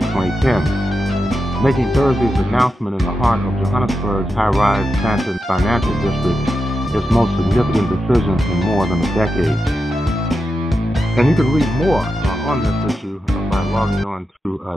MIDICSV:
0, 0, Header, 1, 5, 480
1, 0, Start_track
1, 0, Tempo, 643777
1, 492, Time_signature, 4, 2, 24, 8
1, 10468, End_track
2, 0, Start_track
2, 0, Title_t, "Lead electric guitar"
2, 0, Program_c, 0, 29
2, 33, Note_on_c, 0, 78, 88
2, 645, Note_off_c, 0, 78, 0
2, 683, Note_on_c, 0, 79, 79
2, 821, Note_on_c, 0, 76, 84
2, 824, Note_off_c, 0, 79, 0
2, 973, Note_off_c, 0, 76, 0
2, 982, Note_on_c, 0, 74, 82
2, 1134, Note_off_c, 0, 74, 0
2, 1158, Note_on_c, 0, 71, 80
2, 1302, Note_off_c, 0, 71, 0
2, 1306, Note_on_c, 0, 67, 92
2, 1767, Note_off_c, 0, 67, 0
2, 3397, Note_on_c, 0, 86, 101
2, 3542, Note_on_c, 0, 81, 89
2, 3543, Note_off_c, 0, 86, 0
2, 3695, Note_off_c, 0, 81, 0
2, 3717, Note_on_c, 0, 80, 79
2, 3864, Note_off_c, 0, 80, 0
2, 3881, Note_on_c, 0, 79, 77
2, 4025, Note_off_c, 0, 79, 0
2, 4046, Note_on_c, 0, 77, 81
2, 4188, Note_off_c, 0, 77, 0
2, 4198, Note_on_c, 0, 74, 84
2, 4344, Note_off_c, 0, 74, 0
2, 4350, Note_on_c, 0, 72, 99
2, 4500, Note_off_c, 0, 72, 0
2, 4515, Note_on_c, 0, 74, 89
2, 5916, Note_off_c, 0, 74, 0
2, 6271, Note_on_c, 0, 84, 95
2, 6420, Note_off_c, 0, 84, 0
2, 6428, Note_on_c, 0, 81, 75
2, 6578, Note_off_c, 0, 81, 0
2, 6591, Note_on_c, 0, 84, 88
2, 6740, Note_off_c, 0, 84, 0
2, 6751, Note_on_c, 0, 81, 85
2, 6899, Note_off_c, 0, 81, 0
2, 6910, Note_on_c, 0, 79, 82
2, 7057, Note_on_c, 0, 77, 75
2, 7059, Note_off_c, 0, 79, 0
2, 7212, Note_off_c, 0, 77, 0
2, 7212, Note_on_c, 0, 79, 74
2, 7369, Note_off_c, 0, 79, 0
2, 7395, Note_on_c, 0, 76, 93
2, 7639, Note_off_c, 0, 76, 0
2, 8173, Note_on_c, 0, 84, 118
2, 8329, Note_off_c, 0, 84, 0
2, 8333, Note_on_c, 0, 81, 88
2, 8488, Note_off_c, 0, 81, 0
2, 8492, Note_on_c, 0, 84, 99
2, 8648, Note_off_c, 0, 84, 0
2, 8648, Note_on_c, 0, 81, 81
2, 8805, Note_off_c, 0, 81, 0
2, 8817, Note_on_c, 0, 79, 81
2, 8970, Note_off_c, 0, 79, 0
2, 8973, Note_on_c, 0, 77, 83
2, 9128, Note_off_c, 0, 77, 0
2, 9153, Note_on_c, 0, 79, 78
2, 9298, Note_off_c, 0, 79, 0
2, 9307, Note_on_c, 0, 76, 88
2, 9552, Note_off_c, 0, 76, 0
2, 10093, Note_on_c, 0, 74, 114
2, 10245, Note_off_c, 0, 74, 0
2, 10261, Note_on_c, 0, 77, 83
2, 10409, Note_off_c, 0, 77, 0
2, 10420, Note_on_c, 0, 79, 91
2, 10468, Note_off_c, 0, 79, 0
2, 10468, End_track
3, 0, Start_track
3, 0, Title_t, "Overdriven electric guitar"
3, 0, Program_c, 1, 29
3, 8, Note_on_c, 1, 45, 79
3, 303, Note_off_c, 1, 45, 0
3, 316, Note_on_c, 1, 38, 95
3, 488, Note_off_c, 1, 38, 0
3, 498, Note_on_c, 1, 43, 107
3, 971, Note_off_c, 1, 43, 0
3, 976, Note_on_c, 1, 41, 95
3, 1268, Note_off_c, 1, 41, 0
3, 1288, Note_on_c, 1, 43, 65
3, 1425, Note_off_c, 1, 43, 0
3, 1458, Note_on_c, 1, 48, 89
3, 1750, Note_off_c, 1, 48, 0
3, 1771, Note_on_c, 1, 43, 93
3, 1938, Note_off_c, 1, 43, 0
3, 2241, Note_on_c, 1, 41, 104
3, 2413, Note_off_c, 1, 41, 0
3, 2423, Note_on_c, 1, 43, 101
3, 2895, Note_off_c, 1, 43, 0
3, 2903, Note_on_c, 1, 41, 90
3, 3193, Note_off_c, 1, 41, 0
3, 3212, Note_on_c, 1, 43, 69
3, 3349, Note_off_c, 1, 43, 0
3, 3384, Note_on_c, 1, 48, 86
3, 3674, Note_off_c, 1, 48, 0
3, 3688, Note_on_c, 1, 43, 105
3, 3857, Note_off_c, 1, 43, 0
3, 4168, Note_on_c, 1, 41, 92
3, 4337, Note_off_c, 1, 41, 0
3, 4346, Note_on_c, 1, 38, 105
3, 4817, Note_off_c, 1, 38, 0
3, 4823, Note_on_c, 1, 48, 98
3, 5114, Note_off_c, 1, 48, 0
3, 5123, Note_on_c, 1, 38, 64
3, 5264, Note_off_c, 1, 38, 0
3, 5309, Note_on_c, 1, 43, 90
3, 5596, Note_off_c, 1, 43, 0
3, 5612, Note_on_c, 1, 38, 96
3, 5779, Note_off_c, 1, 38, 0
3, 5783, Note_on_c, 1, 45, 82
3, 6073, Note_off_c, 1, 45, 0
3, 6084, Note_on_c, 1, 38, 97
3, 6255, Note_off_c, 1, 38, 0
3, 6262, Note_on_c, 1, 45, 110
3, 6731, Note_off_c, 1, 45, 0
3, 6734, Note_on_c, 1, 43, 82
3, 7025, Note_off_c, 1, 43, 0
3, 7028, Note_on_c, 1, 45, 71
3, 7176, Note_off_c, 1, 45, 0
3, 7203, Note_on_c, 1, 50, 85
3, 7502, Note_off_c, 1, 50, 0
3, 7511, Note_on_c, 1, 45, 87
3, 7687, Note_off_c, 1, 45, 0
3, 7698, Note_on_c, 1, 52, 91
3, 7989, Note_off_c, 1, 52, 0
3, 7990, Note_on_c, 1, 45, 87
3, 8156, Note_off_c, 1, 45, 0
3, 8165, Note_on_c, 1, 45, 99
3, 8643, Note_off_c, 1, 45, 0
3, 8647, Note_on_c, 1, 43, 93
3, 8939, Note_off_c, 1, 43, 0
3, 8942, Note_on_c, 1, 45, 66
3, 9090, Note_off_c, 1, 45, 0
3, 9121, Note_on_c, 1, 50, 90
3, 9418, Note_off_c, 1, 50, 0
3, 9418, Note_on_c, 1, 45, 92
3, 9598, Note_off_c, 1, 45, 0
3, 9910, Note_on_c, 1, 43, 94
3, 10069, Note_off_c, 1, 43, 0
3, 10078, Note_on_c, 1, 43, 107
3, 10468, Note_off_c, 1, 43, 0
3, 10468, End_track
4, 0, Start_track
4, 0, Title_t, "Fingered electric bass"
4, 0, Program_c, 2, 33
4, 4, Note_on_c, 2, 33, 79
4, 289, Note_off_c, 2, 33, 0
4, 306, Note_on_c, 2, 26, 92
4, 476, Note_off_c, 2, 26, 0
4, 490, Note_on_c, 2, 31, 92
4, 943, Note_off_c, 2, 31, 0
4, 967, Note_on_c, 2, 29, 81
4, 1252, Note_off_c, 2, 29, 0
4, 1274, Note_on_c, 2, 31, 66
4, 1441, Note_off_c, 2, 31, 0
4, 1455, Note_on_c, 2, 36, 85
4, 1736, Note_off_c, 2, 36, 0
4, 1754, Note_on_c, 2, 31, 80
4, 1922, Note_off_c, 2, 31, 0
4, 2235, Note_on_c, 2, 29, 99
4, 2402, Note_off_c, 2, 29, 0
4, 2417, Note_on_c, 2, 31, 98
4, 2868, Note_off_c, 2, 31, 0
4, 2890, Note_on_c, 2, 29, 74
4, 3175, Note_off_c, 2, 29, 0
4, 3196, Note_on_c, 2, 31, 82
4, 3364, Note_off_c, 2, 31, 0
4, 3375, Note_on_c, 2, 36, 85
4, 3657, Note_off_c, 2, 36, 0
4, 3683, Note_on_c, 2, 31, 74
4, 3847, Note_off_c, 2, 31, 0
4, 4166, Note_on_c, 2, 29, 100
4, 4330, Note_off_c, 2, 29, 0
4, 4338, Note_on_c, 2, 26, 98
4, 4789, Note_off_c, 2, 26, 0
4, 4823, Note_on_c, 2, 36, 89
4, 5102, Note_off_c, 2, 36, 0
4, 5135, Note_on_c, 2, 26, 77
4, 5294, Note_off_c, 2, 26, 0
4, 5301, Note_on_c, 2, 31, 91
4, 5580, Note_off_c, 2, 31, 0
4, 5603, Note_on_c, 2, 26, 86
4, 5767, Note_off_c, 2, 26, 0
4, 5786, Note_on_c, 2, 33, 91
4, 6063, Note_off_c, 2, 33, 0
4, 6076, Note_on_c, 2, 26, 88
4, 6244, Note_off_c, 2, 26, 0
4, 6259, Note_on_c, 2, 33, 86
4, 6708, Note_off_c, 2, 33, 0
4, 6739, Note_on_c, 2, 31, 78
4, 7019, Note_off_c, 2, 31, 0
4, 7042, Note_on_c, 2, 33, 68
4, 7206, Note_off_c, 2, 33, 0
4, 7210, Note_on_c, 2, 38, 84
4, 7493, Note_off_c, 2, 38, 0
4, 7505, Note_on_c, 2, 33, 68
4, 7677, Note_off_c, 2, 33, 0
4, 7684, Note_on_c, 2, 40, 84
4, 7970, Note_off_c, 2, 40, 0
4, 7994, Note_on_c, 2, 33, 92
4, 8161, Note_off_c, 2, 33, 0
4, 8171, Note_on_c, 2, 33, 84
4, 8622, Note_off_c, 2, 33, 0
4, 8645, Note_on_c, 2, 31, 86
4, 8929, Note_off_c, 2, 31, 0
4, 8935, Note_on_c, 2, 33, 68
4, 9109, Note_off_c, 2, 33, 0
4, 9136, Note_on_c, 2, 38, 78
4, 9414, Note_off_c, 2, 38, 0
4, 9433, Note_on_c, 2, 33, 84
4, 9598, Note_off_c, 2, 33, 0
4, 9905, Note_on_c, 2, 31, 93
4, 10073, Note_off_c, 2, 31, 0
4, 10085, Note_on_c, 2, 31, 91
4, 10468, Note_off_c, 2, 31, 0
4, 10468, End_track
5, 0, Start_track
5, 0, Title_t, "Drums"
5, 4, Note_on_c, 9, 42, 76
5, 8, Note_on_c, 9, 38, 100
5, 78, Note_off_c, 9, 42, 0
5, 83, Note_off_c, 9, 38, 0
5, 308, Note_on_c, 9, 42, 57
5, 311, Note_on_c, 9, 36, 110
5, 382, Note_off_c, 9, 42, 0
5, 386, Note_off_c, 9, 36, 0
5, 489, Note_on_c, 9, 42, 74
5, 491, Note_on_c, 9, 36, 93
5, 563, Note_off_c, 9, 42, 0
5, 566, Note_off_c, 9, 36, 0
5, 788, Note_on_c, 9, 42, 56
5, 863, Note_off_c, 9, 42, 0
5, 975, Note_on_c, 9, 42, 66
5, 980, Note_on_c, 9, 38, 92
5, 1050, Note_off_c, 9, 42, 0
5, 1054, Note_off_c, 9, 38, 0
5, 1126, Note_on_c, 9, 38, 30
5, 1201, Note_off_c, 9, 38, 0
5, 1272, Note_on_c, 9, 42, 53
5, 1346, Note_off_c, 9, 42, 0
5, 1447, Note_on_c, 9, 42, 80
5, 1451, Note_on_c, 9, 36, 92
5, 1521, Note_off_c, 9, 42, 0
5, 1526, Note_off_c, 9, 36, 0
5, 1755, Note_on_c, 9, 36, 92
5, 1759, Note_on_c, 9, 42, 58
5, 1830, Note_off_c, 9, 36, 0
5, 1833, Note_off_c, 9, 42, 0
5, 1933, Note_on_c, 9, 42, 81
5, 1938, Note_on_c, 9, 38, 113
5, 2008, Note_off_c, 9, 42, 0
5, 2012, Note_off_c, 9, 38, 0
5, 2231, Note_on_c, 9, 42, 70
5, 2235, Note_on_c, 9, 36, 106
5, 2306, Note_off_c, 9, 42, 0
5, 2310, Note_off_c, 9, 36, 0
5, 2412, Note_on_c, 9, 42, 72
5, 2413, Note_on_c, 9, 36, 94
5, 2487, Note_off_c, 9, 42, 0
5, 2488, Note_off_c, 9, 36, 0
5, 2718, Note_on_c, 9, 42, 62
5, 2793, Note_off_c, 9, 42, 0
5, 2896, Note_on_c, 9, 42, 83
5, 2901, Note_on_c, 9, 38, 106
5, 2971, Note_off_c, 9, 42, 0
5, 2975, Note_off_c, 9, 38, 0
5, 3201, Note_on_c, 9, 42, 62
5, 3275, Note_off_c, 9, 42, 0
5, 3377, Note_on_c, 9, 36, 90
5, 3379, Note_on_c, 9, 42, 77
5, 3452, Note_off_c, 9, 36, 0
5, 3453, Note_off_c, 9, 42, 0
5, 3682, Note_on_c, 9, 36, 91
5, 3682, Note_on_c, 9, 42, 57
5, 3756, Note_off_c, 9, 36, 0
5, 3757, Note_off_c, 9, 42, 0
5, 3858, Note_on_c, 9, 42, 74
5, 3863, Note_on_c, 9, 38, 103
5, 3933, Note_off_c, 9, 42, 0
5, 3937, Note_off_c, 9, 38, 0
5, 4164, Note_on_c, 9, 36, 116
5, 4170, Note_on_c, 9, 42, 61
5, 4239, Note_off_c, 9, 36, 0
5, 4245, Note_off_c, 9, 42, 0
5, 4342, Note_on_c, 9, 36, 86
5, 4342, Note_on_c, 9, 42, 68
5, 4416, Note_off_c, 9, 36, 0
5, 4417, Note_off_c, 9, 42, 0
5, 4641, Note_on_c, 9, 42, 55
5, 4716, Note_off_c, 9, 42, 0
5, 4824, Note_on_c, 9, 42, 74
5, 4829, Note_on_c, 9, 38, 109
5, 4899, Note_off_c, 9, 42, 0
5, 4904, Note_off_c, 9, 38, 0
5, 5125, Note_on_c, 9, 42, 60
5, 5200, Note_off_c, 9, 42, 0
5, 5301, Note_on_c, 9, 36, 87
5, 5307, Note_on_c, 9, 42, 80
5, 5375, Note_off_c, 9, 36, 0
5, 5382, Note_off_c, 9, 42, 0
5, 5600, Note_on_c, 9, 36, 86
5, 5605, Note_on_c, 9, 42, 57
5, 5675, Note_off_c, 9, 36, 0
5, 5680, Note_off_c, 9, 42, 0
5, 5771, Note_on_c, 9, 42, 75
5, 5775, Note_on_c, 9, 38, 109
5, 5846, Note_off_c, 9, 42, 0
5, 5850, Note_off_c, 9, 38, 0
5, 6073, Note_on_c, 9, 42, 59
5, 6076, Note_on_c, 9, 36, 104
5, 6147, Note_off_c, 9, 42, 0
5, 6151, Note_off_c, 9, 36, 0
5, 6255, Note_on_c, 9, 36, 103
5, 6257, Note_on_c, 9, 42, 74
5, 6329, Note_off_c, 9, 36, 0
5, 6332, Note_off_c, 9, 42, 0
5, 6561, Note_on_c, 9, 42, 64
5, 6635, Note_off_c, 9, 42, 0
5, 6728, Note_on_c, 9, 42, 80
5, 6732, Note_on_c, 9, 38, 93
5, 6802, Note_off_c, 9, 42, 0
5, 6807, Note_off_c, 9, 38, 0
5, 7034, Note_on_c, 9, 42, 62
5, 7109, Note_off_c, 9, 42, 0
5, 7206, Note_on_c, 9, 42, 72
5, 7209, Note_on_c, 9, 36, 89
5, 7281, Note_off_c, 9, 42, 0
5, 7283, Note_off_c, 9, 36, 0
5, 7508, Note_on_c, 9, 36, 88
5, 7508, Note_on_c, 9, 42, 58
5, 7582, Note_off_c, 9, 42, 0
5, 7583, Note_off_c, 9, 36, 0
5, 7682, Note_on_c, 9, 42, 82
5, 7686, Note_on_c, 9, 38, 102
5, 7756, Note_off_c, 9, 42, 0
5, 7761, Note_off_c, 9, 38, 0
5, 7990, Note_on_c, 9, 36, 107
5, 7993, Note_on_c, 9, 42, 62
5, 8065, Note_off_c, 9, 36, 0
5, 8068, Note_off_c, 9, 42, 0
5, 8171, Note_on_c, 9, 36, 100
5, 8173, Note_on_c, 9, 42, 76
5, 8245, Note_off_c, 9, 36, 0
5, 8248, Note_off_c, 9, 42, 0
5, 8473, Note_on_c, 9, 42, 54
5, 8547, Note_off_c, 9, 42, 0
5, 8652, Note_on_c, 9, 42, 79
5, 8657, Note_on_c, 9, 38, 106
5, 8727, Note_off_c, 9, 42, 0
5, 8731, Note_off_c, 9, 38, 0
5, 8949, Note_on_c, 9, 42, 59
5, 9024, Note_off_c, 9, 42, 0
5, 9130, Note_on_c, 9, 36, 98
5, 9132, Note_on_c, 9, 42, 69
5, 9204, Note_off_c, 9, 36, 0
5, 9207, Note_off_c, 9, 42, 0
5, 9430, Note_on_c, 9, 36, 86
5, 9435, Note_on_c, 9, 42, 54
5, 9505, Note_off_c, 9, 36, 0
5, 9510, Note_off_c, 9, 42, 0
5, 9606, Note_on_c, 9, 42, 75
5, 9610, Note_on_c, 9, 38, 106
5, 9680, Note_off_c, 9, 42, 0
5, 9685, Note_off_c, 9, 38, 0
5, 9899, Note_on_c, 9, 42, 60
5, 9905, Note_on_c, 9, 36, 105
5, 9974, Note_off_c, 9, 42, 0
5, 9979, Note_off_c, 9, 36, 0
5, 10080, Note_on_c, 9, 42, 76
5, 10084, Note_on_c, 9, 36, 94
5, 10155, Note_off_c, 9, 42, 0
5, 10158, Note_off_c, 9, 36, 0
5, 10382, Note_on_c, 9, 42, 62
5, 10457, Note_off_c, 9, 42, 0
5, 10468, End_track
0, 0, End_of_file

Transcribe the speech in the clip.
2010. Making Thursday's announcement in the heart of Johannesburg's high-rise Sandton Financial District its most significant decision in more than a decade. And you can read more uh, on this issue uh, by logging on to uh,